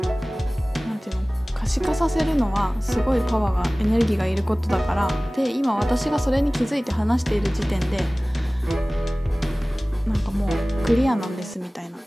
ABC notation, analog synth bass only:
X:1
M:4/4
L:1/8
Q:1/4=83
K:Bdor
V:1 name="Analog synth bass" clef=bass
z3 B,,, E,,, F,,, F,,,2 | B,,,3 ^D,,3 F,,, z | z3 ^D,, A,,, B,,, B,,,2 | E,,,3 G,,,3 B,,, z |]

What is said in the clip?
なんていうの可視化させるのはすごいパワーがエネルギーがいることだからで今私がそれに気づいて話している時点でなんかもうクリアなんですみたいな。